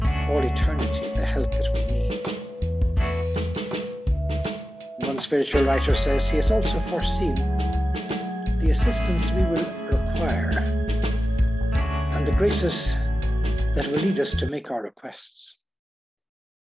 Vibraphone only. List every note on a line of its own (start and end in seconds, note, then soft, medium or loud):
0.07 0.81 F#5 loud
0.82 1.53 C#5 loud
1.54 1.91 C#5 loud
1.92 2.96 B4 medium
3.02 4.06 B4 medium
4.11 5.15 E5 medium
5.93 6.61 C#5 loud
6.66 7.40 G#5 loud
7.40 8.89 F#5 loud
8.85 11.00 E5 medium